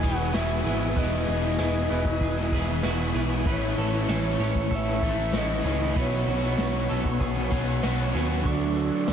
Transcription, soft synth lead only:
0.05 F#5
0.34 E5
0.98 D#5
3.49 C#5
4.75 E5
5.37 D#5
6.01 C#5
8.47 D5

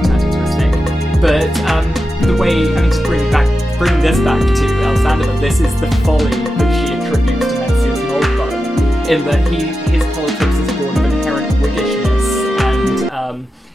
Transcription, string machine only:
Already playing: F5
0.05 G#4 G#5 A#5
2.23 C5 D#5 G#5
4.14 A#3 F5 A5 C6
6.59 C4 D5 D6
8.77 D#4 G#4 G#5 A#5
10.96 A#3 C5 D#5 F5
12.86 G3 A#3 F5 A5 C6

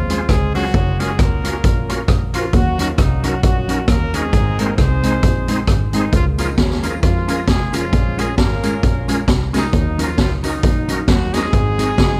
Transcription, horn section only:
Already playing: F3 G#3 C4 F4
0.29 G#3 G#4
0.55 F#3 A#3 C#4 F#4
1.00 G#3 G#4
1.20 A#3 C#4 F4 A#4
2.34 F3 F4
2.54 F#3 A#3 C#4 F#4
2.79 F#3 F#4
2.99 D#3 D#4
3.24 F#3 F#4
3.44 F#3 A#3 C#4 F#4
3.89 A#3 A#4
4.15 G#3 C4 D#4 G#4
4.60 A#3 A#4
4.78 C4 D#4 G#4 C5
5.95 D#3 D#4
6.14 F3 G#3 A#3 F4
6.40 F3 F4
6.58 C#3 C#4
6.84 F3 F4
7.03 F3 G#3 A#3 F4
7.49 G#3 G#4
7.73 F3 G#3 C#4 F4
8.19 G#3 G#4
8.38 A#3 C#4 F4 A#4
9.55 D#3 F#3 A#3 D#4
10.00 F3 F4
10.20 F3 F4
10.44 D#3 F#3 A#3 D#4
11.09 F#3 F#4
11.34 G#3 C4 D#4 G#4

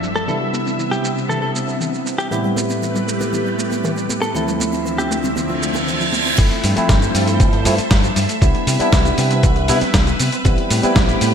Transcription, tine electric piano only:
Already playing: G2 F3 A3 C4 D4 E4
0.27 C3 G3 B3 D4 E4
2.30 A2 G3 B3 C4 E4
4.34 D2 F3 A3 C4 E4
6.38 F3 A3 C4 E4
6.76 F3 A3 C4 E4
7.65 F3 A3 C4 E4
8.41 G3 B3 D4 E4
8.79 G3 B3 D4 E4
9.68 G3 B3 D4 E4
10.45 G3 B3 C4 E4
10.82 G3 B3 C4 E4

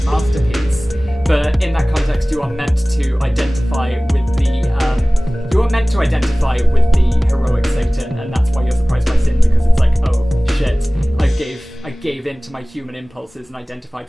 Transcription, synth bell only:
0.01 A#4
0.19 A#4
0.37 C#5
0.55 A#4
0.72 A#4
0.90 A#4
1.08 F5
1.26 A#5
1.44 A#4
1.61 C#5
1.79 A#4
1.97 A#4
2.15 A#4
2.32 A#4
2.50 A#4
2.68 A#4
2.86 A#4
3.03 A#4
3.21 C#5
3.39 A#4
3.56 A#4
3.74 A#4
3.92 F5
4.10 A#5
4.28 A#4
4.45 C#5
4.63 A#4
4.81 A#4
4.99 F5
5.16 G#4
5.34 A#4
5.70 A#4
5.88 A#4
6.05 C#5
6.23 A#4
6.41 A#4
6.58 A#4
6.76 F5
6.94 A#5
7.12 A#4
7.29 C#5
7.47 A#4
7.65 A#4
7.82 A#4
8.00 A#4
8.18 A#4
8.36 A#4
8.54 A#4
8.71 A#4
8.89 C#5
9.07 A#4
9.24 A#4
9.42 A#4
9.60 F5
9.78 A#5
9.96 A#4
10.13 C#5
10.31 A#4
10.67 G#4
10.84 G#4
11.02 A#4
11.20 A#4

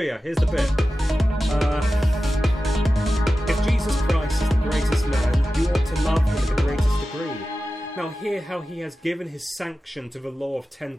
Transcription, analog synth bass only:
0.47 G#1
0.58 G#1
0.68 G#1
0.89 G#1
0.99 G#1
1.10 G#1
1.30 G#1
1.41 G#1
1.51 G#1
1.72 A1
1.82 B1
1.92 B1
2.13 G#1
2.23 G#1
2.34 G#1
2.54 G#1
2.65 G#1
2.75 G#1
2.96 G#2
3.06 A1
3.16 A1
3.37 G#1
3.47 G#1
3.58 G#1
3.79 G#1
3.89 G#1
3.99 G#1
4.20 G#1
4.30 G#1
4.41 G#1
4.61 G#1
4.72 G#1
4.82 G#1
5.03 A1
5.13 B1
5.23 B1
5.44 G#1
5.54 G#1
5.65 G#1
5.85 G#1
5.96 G#1
6.06 G#1
6.27 G#2
6.37 G#1
6.47 F#1
6.68 G#1
6.79 G#1

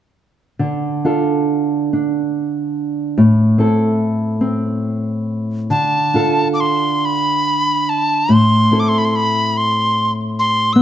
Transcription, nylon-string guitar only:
0.59 D3
1.05 D4 F4 A4
1.93 D4
3.18 A2
3.58 C4 E4 A4
4.41 C4
5.70 D3
6.14 D4 F4 A4
8.29 A2
8.71 C4 E4 A4
10.76 B3

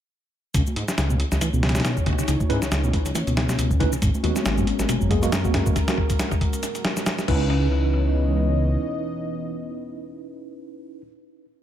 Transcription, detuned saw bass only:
0.55 C#2
0.76 G#2
0.98 C#2
1.32 C#2
1.42 C#2
1.53 C#2
2.06 B2
2.28 C#2
2.50 G#2
2.62 C#2
2.72 C#2
3.06 C#2
3.27 C#2
3.49 C#2
3.59 C#2
4.02 G#1
4.24 D#2
4.46 G#1
4.79 G#1
4.89 G#1
5.01 G#1
5.54 F#2
7.28 C#2

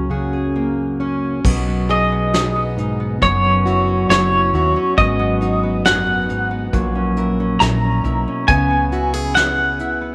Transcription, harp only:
Already playing: F#3 A#3 C#4
0.10 F#4
0.33 G#4
0.56 A#3
1.00 C#4
1.45 F#3
1.67 B3
1.89 D#4
2.12 B3
2.33 D#4
2.55 B3
2.79 D#4
3.00 B3
3.22 F#3
3.44 C#4
3.67 E4
3.88 C#4
4.10 E4
4.32 C#4
4.54 E4
4.76 C#4
4.98 F#3
5.19 B3
5.41 D#4
5.63 B3
5.85 D#4
6.07 B3
6.29 D#4
6.51 B3
6.74 F#3
6.95 C#4
7.17 E4
7.40 C#4
7.62 E4
7.84 C#4
8.05 E4
8.28 C#4
8.48 B3
8.71 B3
8.93 E4
9.15 B3
9.36 E4
9.58 B3
9.80 E4
10.01 B3

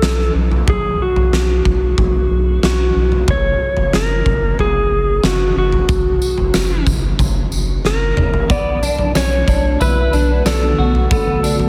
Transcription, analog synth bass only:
0.02 B1
0.34 B1
0.67 B1
1.16 B1
1.32 B1
1.65 B1
1.98 B1
2.30 B1
2.63 B1
2.96 B1
3.28 F#1
3.77 F#1
3.93 F#1
4.26 F#1
4.58 F#1
4.91 F#1
5.23 F#1
5.56 F#1
5.89 F#1
6.37 F#1
6.54 F#1
6.86 F#1
7.19 F#1
7.52 F#1
7.84 F#1
8.17 F#1
8.50 B1
8.99 B1
9.15 B1
9.48 B1
9.80 B1
10.13 B1
10.45 B1
10.78 B1
11.11 B1
11.60 B1

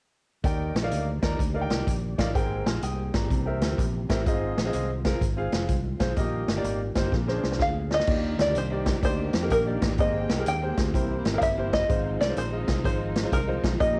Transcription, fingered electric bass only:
0.44 D#2
0.75 A#1
0.92 D2
1.23 D#2
1.39 D2
1.70 C2
1.87 A#1
2.18 A1
2.35 G#1
2.66 A#1
2.83 C2
3.14 G#1
3.30 C2
3.62 D2
3.78 A#1
4.10 A1
4.26 G#1
4.57 A#1
4.74 C2
5.21 G#1
5.53 F1
5.69 C2
6.00 B1
6.17 A#1
6.48 G1
6.64 G#1
6.96 G1
7.12 A#1
7.44 C2
7.60 D2
8.08 D#2
8.39 D2
8.55 C2
9.03 D2
9.34 F2
9.51 A#1
9.82 A1
9.99 G#1
10.30 C2
10.46 D#2
10.78 D2
10.94 C2
11.25 G#1
11.41 G1
11.90 G#1
12.21 C2
12.37 A#1
12.68 C2
12.84 G#1
13.32 C2
13.64 B1
13.80 A#1

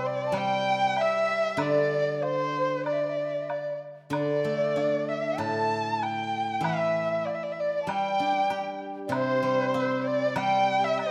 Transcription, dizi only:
0.26 A5
0.34 G5
0.97 E5
1.51 E5
1.58 D5
2.15 D5
2.21 C5
2.86 D5
2.93 E5
3.01 D5
3.09 E5
3.17 D5
3.25 E5
3.34 D5
3.42 E5
3.49 D5
4.13 D5
4.78 D5
5.08 E5
5.39 A5
6.01 G5
6.50 G5
6.65 E5
7.11 E5
7.59 D5
7.83 A5
7.89 G5
9.06 D5
9.14 C5
9.77 C5
10.08 D5
10.38 G5
10.80 G5
10.85 E5
11.00 D5
11.06 C5

